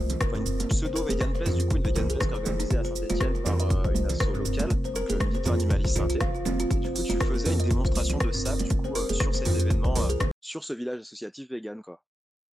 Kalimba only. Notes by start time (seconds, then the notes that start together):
0.21 A#4
0.35 C4
0.85 C5
0.96 A#4
1.10 G#4
1.35 C5
1.46 F4
1.85 C5
1.96 A#4
2.10 G#4
2.34 C5
2.59 D#4
2.70 F4
2.85 C5
3.10 F4
3.21 A#4
3.60 D#5
3.85 C5
4.21 A#4
4.35 C4
4.85 C5
4.96 A#4
5.10 G#4
5.35 C5
5.45 F4
5.85 C5
5.95 F4
6.10 F4
6.21 F5
6.35 F4
6.45 C4
6.60 F4
6.70 F4
6.85 C5
7.10 F4
7.21 A#4
7.60 D#5
7.85 C5
8.20 A#4
8.34 C4
8.85 C5
8.95 A#4
9.10 G#4
9.34 C5
9.45 F4
9.84 C5
9.96 A#4
10.09 G#4